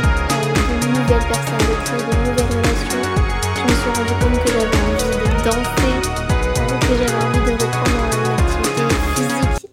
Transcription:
Already playing: A#4 G#5 D#6
0.03 C#2 F3 C#4 D#4 G#4 C#5 F5, kick, closed hi-hat, cabasa
0.17 closed hi-hat, cabasa
0.29 C#3 G#4, snare, closed hi-hat, cabasa
0.43 C#3, closed hi-hat, cabasa
0.56 C#2, kick, snare, closed hi-hat, cabasa
0.69 closed hi-hat
0.82 C#3 A#4, closed hi-hat, cabasa
0.95 C#3, closed hi-hat, cabasa
1.08 C#2 A#4, kick, closed hi-hat, cabasa
1.21 closed hi-hat, cabasa
1.34 C#3, closed hi-hat, cabasa
1.47 C#3 F3 C#4 D#4 G#4, closed hi-hat, cabasa
1.60 C#2 G#4, kick, snare, closed hi-hat, cabasa
1.73 closed hi-hat
1.86 C#3, closed hi-hat, cabasa
1.99 C#3, closed hi-hat, cabasa
2.12 F#1 F#3 A#3 C#4 G#4 A#4 F#5 C#6, kick, closed hi-hat, cabasa
2.25 closed hi-hat, cabasa
2.38 F#2, kick, closed hi-hat, cabasa
2.51 F#2, closed hi-hat, cabasa
2.64 F#1, kick, snare, closed hi-hat, cabasa
2.77 closed hi-hat
2.90 F#2 F#4, closed hi-hat, cabasa
3.03 F#2, closed hi-hat, cabasa
3.16 F#1 G#4, kick, closed hi-hat, cabasa
3.30 closed hi-hat, cabasa
3.42 F#2 G#4, closed hi-hat, cabasa
3.55 F#2 F#3 A#3 C#4 G#4, closed hi-hat, cabasa
3.69 F#1 A#4, kick, snare, closed hi-hat, cabasa
3.82 closed hi-hat
3.94 F#2 A#4, closed hi-hat, cabasa
4.08 F#2, closed hi-hat, cabasa
4.21 D#2 F#3 A#3 D#4 A#4 B4 D#5 D#6, kick, closed hi-hat, cabasa
4.34 closed hi-hat, cabasa
4.47 D#1 C#5, snare, closed hi-hat, cabasa
4.60 D#1, closed hi-hat, cabasa
4.73 D#2, kick, snare, closed hi-hat, cabasa
4.86 closed hi-hat
4.99 D#1 B4, closed hi-hat, cabasa
5.12 D#1, closed hi-hat, cabasa
5.25 D#2 A#4, kick, closed hi-hat, cabasa
5.38 closed hi-hat, cabasa
5.51 D#1, closed hi-hat, cabasa
5.64 D#1 F#3 A#3 D#4 A#4, closed hi-hat, cabasa
5.77 D#2 F#4, kick, snare, closed hi-hat, cabasa
5.91 closed hi-hat
6.03 D#1, closed hi-hat, cabasa
6.16 D#1, closed hi-hat, cabasa
6.29 B1 F#3 B3 D#4 G#4 B4 G#5, kick, closed hi-hat, cabasa
6.43 closed hi-hat, cabasa
6.56 B2, kick, closed hi-hat, cabasa
6.69 B2, closed hi-hat, cabasa
6.82 B1 A#4, kick, snare, closed hi-hat, cabasa
6.95 closed hi-hat
7.08 B2 G#4, closed hi-hat, cabasa
7.20 B2, closed hi-hat, cabasa
7.34 B1 G#4, kick, closed hi-hat, cabasa
7.47 closed hi-hat, cabasa
7.60 B2 F#4, closed hi-hat, cabasa
7.73 B2 F#3 B3 D#4 G#4, closed hi-hat, cabasa
7.86 B1 G#4, kick, snare, closed hi-hat, cabasa
7.99 closed hi-hat
8.12 B2 F#4, closed hi-hat, cabasa
8.25 B2, closed hi-hat, cabasa
8.38 C#2 F3 C#4 D#4 F4 G#4 C#5 F5, kick, closed hi-hat, cabasa
8.51 closed hi-hat, cabasa
8.64 C#3 G#4, snare, closed hi-hat, cabasa
8.77 C#3, closed hi-hat, cabasa
8.90 C#2, kick, snare, closed hi-hat, cabasa
9.03 closed hi-hat
9.16 C#3, closed hi-hat, cabasa
9.29 C#3, closed hi-hat, cabasa
9.43 C#2, kick, closed hi-hat, cabasa

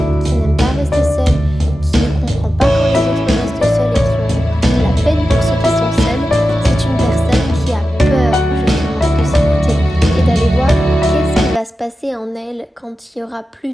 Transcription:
Already playing: D2 F#3 A3 D4 E4 E5
0.25 closed hi-hat, floor tom
0.43 D2
0.59 kick, snare, closed hi-hat
0.92 D4 D5, closed hi-hat, floor tom
1.26 D2, kick, closed hi-hat
1.60 closed hi-hat, floor tom
1.93 D2, kick, snare, closed hi-hat
2.27 G#1, closed hi-hat, floor tom
2.61 A1 E3 A3 C#4 E4 C#5, kick, crash
2.94 E3 A3 E4 E5, closed hi-hat
3.12 C#4
3.28 kick, snare, closed hi-hat
3.61 A1 D4 D5, closed hi-hat
3.94 A1 C#4 C#5, kick, closed hi-hat
4.29 closed hi-hat, floor tom
4.62 B1 B3, kick, snare, closed hi-hat
4.80 floor tom
4.96 G#1 A3, closed hi-hat
5.30 A1 E3 A3 C#4 E4 C#5, kick, closed hi-hat
5.64 E4 E5, closed hi-hat
5.81 C#4
5.98 kick, snare, closed hi-hat
6.15 E4
6.31 A1 D4 D5, closed hi-hat
6.49 F#4
6.64 A1 C#4 C#5, kick, closed hi-hat
6.99 E3 A3 C#4 E4, closed hi-hat, floor tom
7.32 kick, snare, closed hi-hat
7.50 floor tom
7.67 closed hi-hat
8.00 D2 F#3 A3 D4 F#4 D5, kick, closed hi-hat
8.33 F#4 F#5, closed hi-hat
8.51 C#4
8.67 kick, snare, closed hi-hat
9.01 D2 E4 E5, closed hi-hat
9.19 floor tom
9.33 D2 D4 D5, kick, closed hi-hat
9.69 closed hi-hat, floor tom
10.02 E2 B3, kick, snare, closed hi-hat
10.19 floor tom
10.36 C#2 A3, closed hi-hat
10.68 D2 F#3 A3 D4 E4 D5, kick, closed hi-hat
11.02 E4 E5, closed hi-hat
11.20 D4
11.36 F#4 F#5, kick, snare, closed hi-hat

